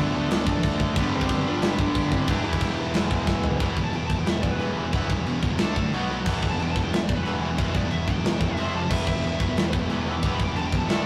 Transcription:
Already playing: D2 D3 F3 A3 B3 D4 F4 A4 D5 A5
0.00 D4
0.15 D2
0.29 D2 D3 A3 D4, snare, crash
0.47 D2, kick
0.63 D2, kick, crash
0.79 D2, kick
0.95 G1 G2 D3 G3 B3 D4 G4 B4 B5, kick, crash
1.01 D4
1.15 G1 C4 G4
1.21 kick
1.29 G1, kick, crash
1.46 G1 D4 F4
1.61 G1 G2 D3 G3 E4, snare, crash
1.65 G4
1.78 G1 D4 G4, kick
1.95 G1, kick, crash
2.11 G1 C4 E4, kick
2.27 E1 E2 B2 E3 B3 D4 E4 G4 E5, kick, crash
2.44 E1 E4 G4
2.53 kick
2.61 E1, kick, crash
2.79 E1
2.94 E1 E2 B2 E3, snare, crash
3.11 E1, kick
3.27 E1, kick, snare
3.44 E1, floor tom
3.60 E1 E2 B2 E3 G3 B3 E4, kick, china
3.77 E1 E2 B2, kick
3.84 E2 B2 A5
3.93 E1 E2 B2 G5, china
4.07 E1 B2 A5, kick
4.11 E2
4.18 E2 B2 G5
4.26 E1 E2 B2 E5, snare, china
4.41 E1 E2 B2 D5, kick
4.51 E2 B2 B4
4.59 E1 E2 B2 E3, china
4.77 E1 E2 B2 E3
4.85 E2 B2
4.93 E1 E2 B2 E3 G3 B3 E4, kick, china
5.10 E1 E2 B2, kick
5.19 E2 B2
5.26 E1 E2 B2, china
5.43 E1 E2 B2, kick
5.52 E2 B2
5.58 D2 D3 A3 D4 A4, snare, china
5.76 A1 D3 A3, kick
5.84 D3 A3
5.92 B1 B2 F#3 B3 F#4, china
6.09 B1 B2 F#3 B3
6.17 B2 F#3
6.24 E1 E2 B2 E3 G3 B3, kick, china, crash
6.28 E4
6.42 E1 E2 B2, kick
6.50 E2 B2 A5
6.59 E1 E2 B2 G5, china
6.71 A5
6.75 E1 E2 B2, kick
6.83 E2 B2 G5
6.91 E1 E2 B2 E5, snare, china
7.04 D5
7.08 E1 E2 B2, kick
7.15 E2 B2 B4
7.25 E1 E2 B2 E3, china
7.42 E1 E2 B2 E3
7.51 E2 B2
7.57 E1 E2 B2 E3 G3 B3 E4, kick, china
7.74 E1 E2 B2 D5, kick
7.83 E2 B2
7.91 E1 E2 B2 E5, china
8.06 E1 E2 B2 G5, kick
8.16 E2 B2
8.24 E1 E2 B2, snare, china
8.41 E1 E2 B2, kick
8.50 E2 B2
8.56 F1 F2 C3 F3 C4 F4 C5 E5, china
8.74 F1 F2 C3 F3 A5
8.81 F2 C3
8.90 E1 E2 B2 E3 B3 E4 G4 B4 E5 G5 B5, kick, china, crash
8.94 B4
9.07 E1 E2 B2 E5, kick
9.16 E2 B2
9.23 E1 E2 B2, china
9.40 E1 E2 B2, kick
9.48 E2 B2
9.57 E1 E2 B2, snare, china
9.73 E1 E2 B2, kick
9.82 E2 B2
9.89 E1 E2 B2 E3, china
10.07 E1 E2 B2 E3
10.12 B2 D6
10.16 E2
10.22 E1 E2 B2 E3 B3 E4 G4 B4, kick, china
10.35 B5
10.39 E1 E2 B2, kick
10.45 E2 B2 D6
10.56 E1 E2 B2 A5, china
10.67 G5
10.72 C#2 E2 B2, kick
10.78 A5
10.82 E2 B2
10.88 D2 D3 A3 D4 A4 E5 A5 D6, snare, china
10.92 A4
11.00 D5

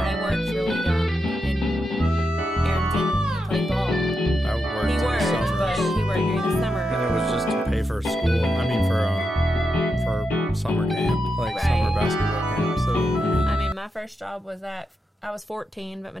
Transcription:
Already playing: C#2 F#3 G#3 D4 E4 E5
0.09 D5
0.29 A1 B4
0.48 A4, muted clean electric guitar stroke
0.67 A2 G3 B3 C#4 B4
0.86 E2 A4, muted clean electric guitar stroke
1.08 G4
1.24 A2 G3 B3 C#4
1.43 C#2, muted clean electric guitar stroke
1.62 A2 G3 B3 C#4
1.90 A2 G3 B3 C#4
2.00 E2 E5
2.18 muted clean electric guitar stroke
2.38 G#3 D4 E4 F#5
2.56 E1
2.75 C#5, muted clean electric guitar stroke
2.94 E3 G#3 D4 F#4 D5
3.13 G#1, muted clean electric guitar stroke
3.51 E3 G#3 D4 F#4 D5
3.69 B1 B4, muted clean electric guitar stroke
3.88 E3 G#3 D4 F#4 D5
4.09 D5
4.17 E3 G#3 D4 F#4
4.26 C#2
4.45 muted clean electric guitar stroke
4.64 G#3 D4 E4 F#4
4.82 D2
5.01 muted clean electric guitar stroke
5.20 E3 G#3 D4 F#4 B4
5.39 B1 D5, muted clean electric guitar stroke
5.77 E3 G#3 D4 F#4
5.84 C5
5.96 G#1 B4, muted clean electric guitar stroke
6.15 E3 G#3 D4 F#4 B4
6.36 G4
6.43 E3 G#3 D4 F#4
6.53 B1 E4
6.72 muted clean electric guitar stroke
6.91 A3 B3 C#4 G4
7.09 A1
7.29 muted clean electric guitar stroke
7.48 A3 C#4 G4 B4
7.66 C#2, muted clean electric guitar stroke
8.05 A3 C#4 G4 B4 E5
8.23 E2 B4, muted clean electric guitar stroke
8.43 A3 C#4 G4 B4 E5
8.63 E5
8.71 A3 C#4 G4 B4
8.79 F#2
9.00 muted clean electric guitar stroke
9.18 G#3 D4 E4 F#4
9.36 E1
9.55 muted clean electric guitar stroke
9.74 E3 G#3 D4 F#4
9.92 B1, muted clean electric guitar stroke
10.31 E3 G#3 D4 E4 F#4
10.49 G#1, muted clean electric guitar stroke
10.68 E3 G#3 D4 F#4
10.91 G5
10.96 E3 G#3 D4 F#4
11.06 B1 B5
11.25 muted clean electric guitar stroke
11.47 G5
11.62 E1 G#5
11.82 muted clean electric guitar stroke
12.01 E3 G#3 D4 E4 F#4 G4 F#5
12.20 G#1, muted clean electric guitar stroke
12.42 B4
12.57 E3 G#3 D4 F#4 D5
12.76 B1, muted clean electric guitar stroke
12.95 E3 G#3 D4 F#4 B4
13.16 E5
13.23 E3 G#3 D4 F#4
13.33 C#2
13.52 muted clean electric guitar stroke

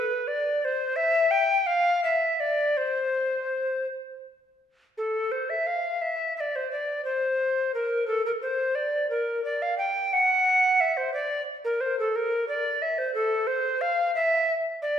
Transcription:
Already playing: B4
0.27 D5
0.61 C5 D5
0.96 E5
1.31 G5
1.67 F5
2.04 E5
2.40 D5
2.77 C5
4.98 A4
5.32 C5
5.50 E5
5.67 F5
6.01 E5
6.36 D5 E5
6.56 C5
6.71 D5
7.05 C5
7.74 A#4
8.07 A4
8.26 A#4
8.42 C5
8.75 D5
9.10 A#4
9.44 D5
9.62 F5
9.78 G5
10.13 F#5
10.80 E5
10.97 C5
11.14 D5
11.65 A#4
11.81 C5
11.99 A4
12.16 A#4
12.48 D5
12.82 E5
12.98 C5
13.15 A4
13.47 C5
13.81 F5
14.15 E5
14.82 D5

